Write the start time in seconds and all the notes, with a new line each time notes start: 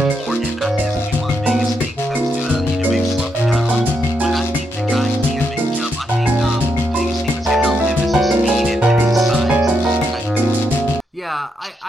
Already playing: C#3
0.09 C5, high conga, long guiro, claves, maracas
0.26 A#3 D#4 F4, high conga
0.44 high conga, short guiro, maracas
0.61 G#2 C#5, high conga, short guiro, maracas
0.78 D#5, high conga, low conga, long guiro, claves, maracas
0.95 F5, high conga, low conga
1.11 G#2, high conga, short guiro, maracas
1.29 high conga, short guiro, claves, maracas
1.45 A#3 B3 F#4 F#5, high conga, long guiro, maracas
1.64 high conga, maracas
1.80 high conga, short guiro, claves, maracas
1.97 C#3, high conga, short guiro, maracas
2.14 B3 D#4 F4, high conga, long guiro, claves, maracas
2.33 high conga, maracas
2.48 F#2, high conga, short guiro, maracas
2.67 high conga, short guiro, maracas
2.83 G#3 A#3 F4 C#5, high conga, long guiro, claves, maracas
3.01 high conga
3.18 high conga, short guiro, maracas
3.34 A#2 D#5, high conga, short guiro, maracas
3.52 F5, high conga, low conga, long guiro, claves, maracas
3.68 G#3 A#3 F4 F#5, high conga, maracas
3.85 D#2, high conga, short guiro, maracas
4.03 high conga, short guiro, claves, maracas
4.20 F#3 C#4 F4 G#5, long guiro, maracas
4.38 high conga
4.55 high conga, short guiro, claves, maracas
4.71 G#2, high conga, short guiro, maracas
4.88 F#3 A#3 C4, high conga, long guiro, claves, maracas
5.06 high conga
5.22 C#3, high conga, short guiro, maracas
5.40 high conga, short guiro, maracas
5.57 F3 A#3 D#4 F5, high conga, long guiro, claves, maracas
5.75 high conga, maracas
5.91 high conga, short guiro, maracas
6.08 A#2 F#5, high conga, short guiro, maracas
6.25 G#3 C4 D4 G#5, high conga, low conga, long guiro, claves, maracas
6.43 A#5, high conga, low conga
6.60 D#2, high conga, short guiro, maracas
6.77 high conga, short guiro, claves, maracas
6.94 F#3 C#4 F4 C6, long guiro, maracas
7.12 high conga
7.28 high conga, short guiro, claves, maracas
7.45 D2 A4 D5 F#5 A5, high conga, short guiro, maracas
7.62 G#3 C4 F#4, high conga, long guiro, claves, maracas
7.79 E4 E5, high conga
7.96 C#2, high conga, short guiro, maracas
8.14 F#4 C5 D5 F#5, high conga, short guiro, maracas
8.30 A#3 D#4 F4 A#4 C#5 F5, high conga, long guiro, claves, maracas
8.47 G#4 C#5 F5 G#5, high conga, maracas
8.64 high conga, short guiro, maracas
8.81 A#2 A#4 D5 F#5 A#5, high conga, short guiro, maracas
8.98 G#3 D4 F#4, high conga, low conga, long guiro, claves, maracas
9.15 F#4 C#5 D5 F#5, high conga, maracas
9.33 D#2, high conga, short guiro, maracas
9.49 G#4 C#5 D5 G#5, high conga, short guiro, claves, maracas
9.66 F3 F#3 C#4 F#4 C#5 D#5 F#5, high conga, long guiro, maracas
9.84 A#4 D#5 F#5 A#5, high conga
10.01 high conga, short guiro, claves, maracas
10.19 G#2, high conga, short guiro, maracas
10.36 F#3 A#3 C4 F4, high conga, long guiro, claves, maracas
10.54 high conga, maracas
10.70 C#3, high conga, short guiro, maracas
10.88 high conga, short guiro, maracas